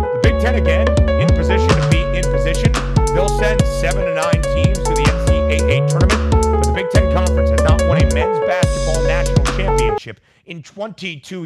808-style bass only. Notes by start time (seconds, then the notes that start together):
0.24 D2
0.97 D2
1.18 F#3
1.29 D2
1.60 F2
1.71 D3
1.92 F#1
2.65 F#1
2.96 F#1
3.59 F#1
4.33 F#1
4.54 F#2
4.64 F#1
4.96 G#1
5.06 A1
5.27 D2
5.69 D3
6.01 D2
6.32 D2
6.95 D2
7.69 D2
7.89 F#3
8.00 D2
8.63 F#1
9.36 F#1